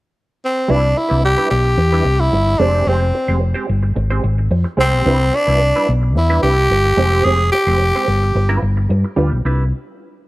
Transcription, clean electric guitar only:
0.68 0.88 G3 medium
0.68 0.83 D4 medium
0.68 0.83 E4 medium
0.68 0.82 B4 medium
0.83 muted clean electric guitar stroke soft
0.96 muted clean electric guitar stroke soft
1.09 1.22 G3 soft
1.09 1.22 D4 soft
1.09 1.23 E4 medium
1.09 1.23 B4 medium
1.23 muted clean electric guitar stroke soft
1.38 1.49 G3 medium
1.38 1.50 D4 medium
1.38 1.50 E4 medium
1.38 1.51 B4 medium
1.51 muted clean electric guitar stroke soft
1.65 muted clean electric guitar stroke soft
1.78 muted clean electric guitar stroke soft
1.92 2.04 G3 medium
1.92 2.05 D4 medium
1.92 2.05 E4 medium
1.92 2.05 B4 medium
2.06 muted clean electric guitar stroke soft
2.20 muted clean electric guitar stroke soft
2.33 muted clean electric guitar stroke soft
2.47 muted clean electric guitar stroke soft
2.60 2.75 G#3 medium
2.60 2.75 C4 medium
2.60 2.74 G4 medium
2.60 2.73 C5 medium
2.74 2.86 G#3 medium
2.74 2.87 C4 medium
2.74 2.87 G4 medium
2.74 2.88 C5 medium
2.87 3.06 G#3 medium
2.87 3.02 C4 medium
2.87 3.01 G4 medium
2.87 3.01 C5 medium
3.02 muted clean electric guitar stroke soft
3.14 muted clean electric guitar stroke soft
3.28 3.40 G#3 medium
3.28 3.41 C4 medium
3.28 3.41 G4 medium
3.28 3.42 C5 medium
3.41 muted clean electric guitar stroke soft
3.54 3.67 G#3 medium
3.54 3.67 C4 medium
3.54 3.67 G4 medium
3.54 3.68 C5 medium
3.68 muted clean electric guitar stroke soft
3.83 muted clean electric guitar stroke soft
3.96 muted clean electric guitar stroke soft
4.10 4.23 G#3 medium
4.10 4.24 C4 medium
4.10 4.24 G4 medium
4.10 4.24 C5 medium
4.24 muted clean electric guitar stroke soft
4.38 muted clean electric guitar stroke soft
4.51 muted clean electric guitar stroke soft
4.64 muted clean electric guitar stroke soft
4.77 4.93 G#3 medium
4.77 4.92 C4 medium
4.77 4.91 G4 medium
4.77 4.91 C5 loud
4.92 5.05 G#3 medium
4.92 5.06 C4 medium
4.92 5.06 G4 medium
4.92 5.06 C5 medium
5.05 5.25 G3 medium
5.05 5.20 D4 medium
5.05 5.19 E4 medium
5.05 5.18 B4 medium
5.19 muted clean electric guitar stroke medium
5.33 muted clean electric guitar stroke soft
5.47 5.59 G3 soft
5.47 5.60 D4 medium
5.47 5.60 E4 medium
5.47 5.61 B4 medium
5.61 muted clean electric guitar stroke soft
5.76 5.87 G3 medium
5.76 5.88 D4 medium
5.76 5.88 E4 medium
5.76 5.88 B4 medium
5.89 muted clean electric guitar stroke soft
6.02 muted clean electric guitar stroke soft
6.15 muted clean electric guitar stroke soft
6.30 6.41 G3 medium
6.30 6.42 D4 medium
6.30 6.42 E4 medium
6.30 6.43 B4 medium
6.43 6.58 G3 medium
6.43 6.58 D4 medium
6.43 6.58 E4 medium
6.43 6.57 B4 medium
6.58 muted clean electric guitar stroke soft
6.71 muted clean electric guitar stroke soft
6.85 muted clean electric guitar stroke soft
6.97 7.13 G#3 medium
6.97 7.12 C4 medium
6.97 7.11 G4 medium
6.97 7.11 C5 medium
7.12 7.24 G#3 medium
7.12 7.25 C4 medium
7.12 7.25 G4 medium
7.12 7.26 C5 medium
7.25 7.44 G#3 medium
7.25 7.40 C4 medium
7.25 7.40 G4 medium
7.25 7.39 C5 medium
7.40 muted clean electric guitar stroke medium
7.53 muted clean electric guitar stroke soft
7.67 7.80 G#3 soft
7.67 7.80 C4 soft
7.67 7.81 G4 soft
7.67 7.81 C5 medium
7.81 muted clean electric guitar stroke soft
7.96 8.07 G#3 medium
7.96 8.07 C4 medium
7.96 8.08 G4 medium
7.96 8.08 C5 medium
8.08 muted clean electric guitar stroke soft
8.23 muted clean electric guitar stroke soft
8.35 muted clean electric guitar stroke soft
8.49 8.61 G3 medium
8.49 8.61 D4 medium
8.49 8.62 F4 medium
8.49 8.62 B4 medium
8.62 muted clean electric guitar stroke soft
8.77 muted clean electric guitar stroke soft
8.89 muted clean electric guitar stroke soft
9.04 muted clean electric guitar stroke soft
9.16 9.36 G3 medium
9.16 9.32 D4 medium
9.16 9.31 F4 loud
9.16 9.30 B4 medium
9.32 muted clean electric guitar stroke soft
9.45 9.62 G3 medium
9.45 9.63 D4 medium
9.45 9.63 E4 medium
9.45 9.63 B4 medium

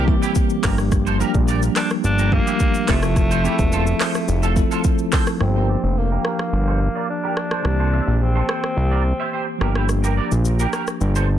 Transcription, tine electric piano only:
0.00 0.06 E3 medium
0.00 0.07 G3 medium
0.00 0.08 A#3 medium
0.00 0.08 C4 medium
0.00 0.09 G4 medium
0.06 0.63 E3 medium
0.06 0.62 G3 medium
0.06 0.63 A#3 medium
0.06 0.64 C4 medium
0.06 0.64 G4 loud
0.62 1.08 F3 medium
0.62 1.09 G3 medium
0.62 1.09 A#3 medium
0.62 1.09 D4 medium
0.62 1.10 G4 loud
1.19 1.97 F3 medium
1.19 1.98 G3 medium
1.19 1.98 A#3 medium
1.19 1.98 D4 medium
1.19 1.99 G4 loud
2.31 2.86 F3 medium
2.31 2.88 G3 medium
2.31 2.39 A3 medium
2.31 2.89 D4 medium
2.31 2.88 G4 medium
2.39 2.92 A#3 medium
2.87 3.33 F3 medium
2.87 3.33 A3 medium
2.87 3.34 C4 medium
2.87 3.34 E4 medium
2.87 2.96 G4 medium
2.96 3.37 A4 medium
3.43 4.22 F3 medium
3.43 4.22 A3 medium
3.43 4.22 C4 medium
3.43 4.23 E4 medium
3.43 3.52 G#4 medium
3.52 4.26 A4 medium
4.55 5.14 F3 medium
4.55 5.15 A3 medium
4.55 5.15 C4 medium
4.55 5.15 E4 medium
4.55 5.16 A4 loud
5.38 7.60 F3 medium
5.38 7.60 A#3 medium
5.38 7.61 D4 medium
5.43 5.49 F4 medium
5.50 7.65 G4 medium
7.62 9.56 E3 medium
7.62 9.57 A#3 medium
7.62 9.57 C4 medium
7.67 9.58 G4 medium
9.58 11.38 F3 medium
9.58 11.38 A#3 medium
9.58 11.38 D4 medium
9.63 11.38 G4 medium

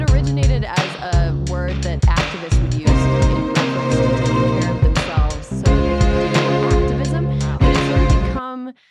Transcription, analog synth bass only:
0.08 0.62 C#2 loud
0.98 1.04 C#2 soft
1.13 1.99 C#2 medium
2.52 2.79 B1 medium
2.87 3.41 C2 loud
3.77 3.83 A#1 soft
3.92 4.78 A#1 medium
5.51 5.63 C2 medium
5.66 6.20 C#2 loud
6.56 6.62 C#2 soft
6.71 7.57 C#2 loud
8.10 8.37 B1 medium

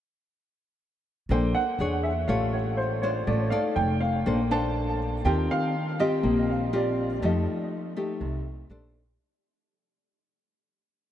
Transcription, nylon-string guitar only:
1.30 1.77 A#3 soft
1.30 1.63 D4 soft
1.30 1.63 A4 soft
1.30 1.63 C5 soft
1.80 2.11 D4 soft
1.80 2.12 G#4 soft
1.80 2.12 C#5 soft
2.28 3.25 A3 soft
2.28 2.99 F4 soft
2.28 2.99 G4 soft
2.28 2.99 C#5 soft
3.03 3.48 D4 soft
3.03 3.48 F4 medium
3.03 3.49 C5 soft
3.27 3.74 A3 soft
3.51 4.24 D#4 soft
3.51 4.24 A4 medium
3.51 4.24 D5 medium
4.26 5.22 A#3 soft
4.26 4.40 D4 soft
4.26 4.41 A4 soft
4.26 4.41 C5 soft
4.51 5.21 D4 soft
4.51 5.21 A4 medium
4.51 5.21 C5 medium
5.25 6.21 D#3 soft
5.25 5.74 C4 soft
5.25 5.74 F4 soft
5.25 5.74 G4 soft
6.00 6.69 C4 medium
6.00 6.69 F4 soft
6.00 6.70 G4 medium
6.23 7.20 A#3 soft
6.73 7.18 C4 soft
6.73 7.18 F4 medium
6.73 7.19 G4 soft
7.22 8.18 F3 soft
7.22 7.92 A3 soft
7.22 7.93 D#4 soft
7.22 7.93 G4 soft
7.96 8.66 A3 soft
7.96 8.66 D#4 medium
7.96 8.67 G4 medium
8.21 8.68 C3 soft
8.70 9.02 D4 soft
8.70 9.02 A4 soft
8.70 9.02 C5 medium

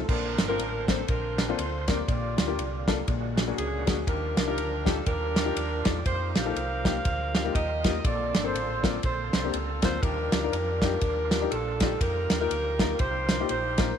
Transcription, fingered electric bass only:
0.09 0.34 A#1 loud
0.39 0.56 G1 medium
0.59 1.01 A1 medium
1.09 1.51 A#1 loud
1.59 2.01 D2 medium
2.09 2.34 A#1 medium
2.38 2.55 D2 loud
2.58 3.00 C2 medium
3.08 3.50 A#1 loud
3.58 3.83 C#2 medium
3.88 4.04 D2 medium
4.08 4.33 D#2 loud
4.37 4.54 C2 loud
4.57 4.99 D2 medium
5.07 5.49 D#2 medium
5.56 5.81 D#2 medium
5.86 6.03 E2 medium
6.06 6.31 F2 medium
6.35 6.52 A#1 loud
6.56 6.98 C2 medium
7.05 7.48 D2 medium
7.55 7.97 D#2 medium
8.05 8.30 A#1 loud
8.34 8.51 G1 medium
8.55 8.97 A1 medium
9.04 9.29 A#1 medium
9.34 9.51 C2 medium
9.54 9.79 C#2 medium
9.83 10.00 D2 medium
10.03 10.28 D#2 loud
10.33 10.50 D2 medium
10.53 10.95 F2 loud
11.02 11.44 D#2 medium
11.52 11.94 A#1 medium
12.01 12.26 F2 loud
12.31 12.48 D#2 loud
12.51 12.93 D2 medium
13.00 13.42 C2 loud
13.50 13.92 A#1 medium

